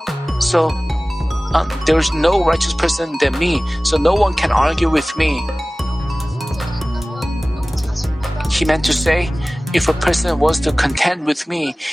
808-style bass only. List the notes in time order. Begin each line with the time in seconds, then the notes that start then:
0.08 C#3
0.28 A#2
0.69 A#1
0.90 G#1
1.20 G#1
1.30 G#1
1.51 G#1
1.92 G#1
2.53 A#1
3.24 A#1
3.55 A#1
3.96 A#1
4.16 B1
4.47 B1
4.57 B1
4.77 B1
5.18 B1
5.79 A#1
6.30 C#3
6.51 A#1
6.81 A#2
7.22 A#1
7.43 G#1
7.73 G#1
7.83 G#1
8.04 G#1
8.45 G#1
9.06 A#1
9.77 A#1
10.08 A#1
10.49 A#1
10.69 B1